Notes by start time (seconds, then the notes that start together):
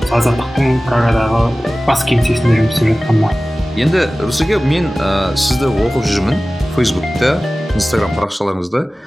0.01 C2 C3 F3 G3 C4 F4 G4 C5, kick, crash
0.28 F3 C4 F4 G4 C5
0.42 C4 F4 G4
0.55 C2 C3 F3 G3 C4 F4 G4 A5, snare, open hi-hat
0.69 C4 F4 G4
0.83 C2 F3 C4 F4 G4 C5
0.97 C4 F4 G4, snare
1.09 C2 G3 G5, kick, open hi-hat
1.13 C4 F4 G4
1.38 F3 C4 F4 G4, kick
1.52 C4 F4 G4
1.65 C2 C3 F3 G3 C4 E5, snare, open hi-hat
1.69 F4 G4
1.93 C2 F3 C4 F4 G4
2.08 C4 F4 G4
2.18 D#2 D#3 G3 F4 D#5, kick, open hi-hat
2.22 A#3 D#4 F4 G4 D#5
2.45 D#2 G3 D5
2.49 A#3 D#4 F4 G4
2.62 A#3 D#4 G4
2.75 D#2 D#3 G3 A#3 D#4 F4 G4, snare, open hi-hat
2.89 A#3 D#4 G4 C5
3.01 D#3 G3 A#3 D#4 F4 G4 D#5
3.06 G4
3.17 A#3 D#4 G4
3.30 D#2 G3 A#3 D#4 F4 D#5, kick, open hi-hat
3.58 D#2 G3 A#3 D#4 F4 G4, kick
3.72 A#3 D#4 G4
3.85 D#2 D#3 G3 A#3 D#4 F4 G4, snare, open hi-hat
4.13 D2 G3 A#3 D#4 G4
4.27 A#3 D#4 G4
4.41 C#2 C#3 G#3 C#4 D#4 G#4 C#5 G#5, kick, crash
4.68 G#3 C#4 D#4 G#4 A#4
4.81 C#4 D#4 G#4
4.94 C#2 C#3 G#3 C#4 D#4 G#4 G#5, snare, open hi-hat
5.08 C#4 D#4 G#4
5.23 C#2 G#3 C#4 D#4 G#4 C#5
5.36 C#4 D#4 G#4
5.50 C#2 G#3 C#4 D#4 G#4 G5, kick, open hi-hat
5.77 G#3 C#4 D#4 G#4 F5, kick
5.91 C#4 D#4 G#4
6.05 C#2 C#3 G#3 C#4 D#4 G#4, snare, open hi-hat
6.32 F2 G#3 C#4 D#4 G#4 D#5
6.46 C#4 D#4 G#4
6.60 D#2 D#3 G3 A#3 D#4 F4 G4 D#5, kick, open hi-hat
6.86 D#2 G3 A#3 D#4 F4 G4 D#5
6.90 G4
7.02 A#3 D#4 G4 F5
7.14 D#2 D#3 G3 A#3 D#4 F4 G4, snare, open hi-hat
7.28 A#3 D#4 G4
7.41 D#3 G3 A#3 D#4 F4 G4 D5 D#5
7.55 A#3 D#4 G4
7.69 D#2 G3 A#3 D#4 F4 C5, kick, snare
7.96 D#2 G3 A#3 D#4 F4 G4 F5, snare
8.11 A#3 D#4 G4, snare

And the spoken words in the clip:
Азаттықтың прагадағы бас кеңсесінде жұмыс істеп жатқаныма енді рүсеке мен ә, сізді оқып жүрмін фейсбукта инстаграм парақшаларыңызда.